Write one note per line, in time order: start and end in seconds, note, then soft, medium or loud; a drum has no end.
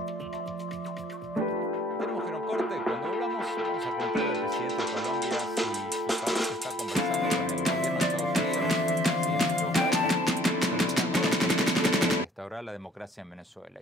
0.00 1.35 F3 medium
0.00 1.35 A3 medium
0.00 1.36 D4 medium
0.00 1.37 F4 medium
0.00 1.38 C5 medium
0.00 1.35 D5 medium
0.00 1.35 E5 medium
0.00 1.35 C6 medium
0.16 closed hi-hat medium
0.34 closed hi-hat medium
0.51 open hi-hat medium
0.60 closed hi-hat soft
0.69 closed hi-hat medium
0.86 closed hi-hat medium
1.03 closed hi-hat medium
1.12 closed hi-hat soft
1.21 closed hi-hat medium
1.36 4.14 A3 medium
1.36 4.15 D4 medium
1.36 6.93 F4 medium
1.36 4.16 G4 medium
1.36 6.93 A4 medium
1.36 6.93 G5 medium
1.36 6.93 B5 medium
1.36 closed hi-hat medium
1.41 4.17 B4 medium
1.47 closed hi-hat soft
1.55 closed hi-hat medium
1.73 closed hi-hat medium
1.90 closed hi-hat medium
1.99 snare soft
1.99 closed hi-hat soft
2.08 closed hi-hat medium
2.18 snare soft
2.26 closed hi-hat medium
2.35 closed hi-hat soft
2.43 closed hi-hat medium
2.52 snare soft
2.52 closed hi-hat soft
2.59 snare loud
2.59 closed hi-hat medium
2.77 snare soft
2.77 closed hi-hat medium
2.86 snare loud
2.86 closed hi-hat medium
2.95 closed hi-hat medium
3.04 snare soft
3.04 closed hi-hat medium
3.13 closed hi-hat medium
3.30 closed hi-hat medium
3.30 open hi-hat medium
3.39 snare soft
3.39 closed hi-hat soft
3.47 closed hi-hat medium
3.57 snare soft
3.65 closed hi-hat medium
3.74 closed hi-hat soft
3.81 closed hi-hat medium
3.91 closed hi-hat soft
4.00 snare soft
4.00 closed hi-hat medium
4.15 6.93 A3 medium
4.15 6.94 D4 medium
4.15 6.95 G4 medium
4.15 closed hi-hat medium
4.20 6.96 B4 medium
4.26 closed hi-hat soft
4.35 closed hi-hat medium
4.52 closed hi-hat medium
4.69 closed hi-hat medium
4.78 snare soft
4.78 closed hi-hat soft
4.87 closed hi-hat medium
4.95 snare soft
5.04 closed hi-hat medium
5.13 closed hi-hat soft
5.22 closed hi-hat medium
5.31 snare medium
5.31 closed hi-hat soft
5.39 closed hi-hat medium
5.57 snare medium
5.57 closed hi-hat medium
5.74 closed hi-hat medium
5.92 closed hi-hat medium
6.09 snare medium
6.09 closed hi-hat medium
6.09 open hi-hat medium
6.18 closed hi-hat soft
6.27 snare loud
6.27 closed hi-hat medium
6.35 snare medium
6.35 closed hi-hat medium
6.35 closed hi-hat soft
6.39 snare medium
6.39 closed hi-hat medium
6.44 closed hi-hat medium
6.52 closed hi-hat soft
6.62 closed hi-hat medium
6.70 closed hi-hat soft
6.79 closed hi-hat medium
6.88 closed hi-hat medium
6.95 12.16 D3 medium
6.95 7.19 F3 medium
6.95 7.20 C4 medium
6.95 7.21 D4 medium
6.95 7.21 E4 medium
6.95 7.21 A4 medium
6.95 12.16 C5 medium
6.95 12.16 D5 medium
6.95 7.45 F5 medium
6.95 12.16 C6 medium
6.95 snare soft
6.95 closed hi-hat medium
7.14 closed hi-hat medium
7.20 8.33 F3 medium
7.20 8.33 C4 medium
7.20 8.34 D4 medium
7.20 8.35 E4 medium
7.25 8.35 A4 medium
7.31 snare soft
7.31 closed hi-hat medium
7.49 closed hi-hat medium
7.58 closed hi-hat soft
7.66 8.03 E5 medium
7.66 snare soft
7.66 closed hi-hat medium
7.84 closed hi-hat medium
8.01 8.20 D5 medium
8.01 snare medium
8.01 closed hi-hat medium
8.10 closed hi-hat soft
8.19 8.38 F5 medium
8.19 closed hi-hat medium
8.35 8.59 F3 medium
8.35 8.60 C4 medium
8.35 8.60 D4 medium
8.35 8.61 E4 medium
8.35 8.61 A4 medium
8.35 9.08 E5 loud
8.35 snare medium
8.35 closed hi-hat medium
8.53 closed hi-hat medium
8.60 9.74 E3 medium
8.60 9.72 F3 medium
8.60 9.73 C4 medium
8.60 9.74 D4 medium
8.65 9.75 A4 medium
8.71 snare medium
8.71 closed hi-hat medium
8.88 closed hi-hat medium
8.97 closed hi-hat soft
9.06 9.75 F5 loud
9.06 snare medium
9.06 closed hi-hat medium
9.23 closed hi-hat medium
9.41 snare medium
9.41 closed hi-hat medium
9.50 closed hi-hat soft
9.58 closed hi-hat medium
9.74 9.98 F3 medium
9.74 9.99 C4 medium
9.74 10.00 D4 medium
9.74 10.00 E4 medium
9.74 10.00 A4 medium
9.74 9.92 G5 loud
9.74 snare medium
9.74 closed hi-hat medium
9.93 10.26 A5 loud
9.93 snare medium
9.93 closed hi-hat medium
9.93 shaker medium
9.99 10.43 F3 medium
9.99 10.43 C4 medium
9.99 10.44 D4 medium
9.99 10.45 E4 medium
10.04 10.45 A4 medium
10.10 snare medium
10.10 closed hi-hat medium
10.10 shaker soft
10.28 snare medium
10.28 closed hi-hat medium
10.28 shaker medium
10.37 closed hi-hat soft
10.44 10.68 F3 medium
10.44 10.69 C4 medium
10.44 10.70 D4 medium
10.44 10.70 E4 medium
10.44 10.70 A4 medium
10.44 snare medium
10.44 closed hi-hat medium
10.63 snare medium
10.63 closed hi-hat medium
10.63 shaker medium
10.69 11.13 F3 medium
10.69 11.13 C4 medium
10.69 11.14 D4 medium
10.69 11.14 E4 medium
10.74 11.15 A4 medium
10.80 snare medium
10.80 closed hi-hat medium
10.89 closed hi-hat soft
10.89 shaker soft
10.98 snare medium
10.98 closed hi-hat medium
10.98 shaker medium
11.14 11.38 F3 medium
11.14 11.39 C4 medium
11.14 11.39 D4 medium
11.14 11.40 E4 medium
11.14 11.40 A4 loud
11.14 snare loud
11.14 closed hi-hat medium
11.24 snare medium
11.33 snare medium
11.33 closed hi-hat medium
11.33 shaker medium
11.39 11.48 F3 medium
11.39 11.48 C4 medium
11.39 11.49 E4 medium
11.39 snare medium
11.44 11.50 A4 medium
11.49 11.73 F3 medium
11.49 11.74 C4 medium
11.49 11.74 D4 medium
11.49 11.75 E4 medium
11.49 11.75 A4 medium
11.49 snare loud
11.49 closed hi-hat medium
11.49 shaker soft
11.59 snare medium
11.68 snare loud
11.68 closed hi-hat medium
11.68 shaker medium
11.74 11.82 F3 medium
11.74 11.83 C4 medium
11.74 11.84 D4 medium
11.74 11.84 E4 medium
11.74 snare medium
11.74 closed hi-hat soft
11.79 11.85 A4 medium
11.83 12.00 F3 medium
11.83 12.01 C4 medium
11.83 12.01 D4 medium
11.83 12.01 E4 medium
11.83 12.02 A4 loud
11.83 snare loud
11.83 closed hi-hat medium
11.94 snare medium
11.94 closed hi-hat soft
12.01 12.18 F3 medium
12.01 12.18 C4 medium
12.01 12.18 D4 medium
12.01 12.19 E4 medium
12.01 12.19 A4 loud
12.01 snare loud
12.01 closed hi-hat medium
12.01 shaker medium
12.11 snare medium
12.11 shaker soft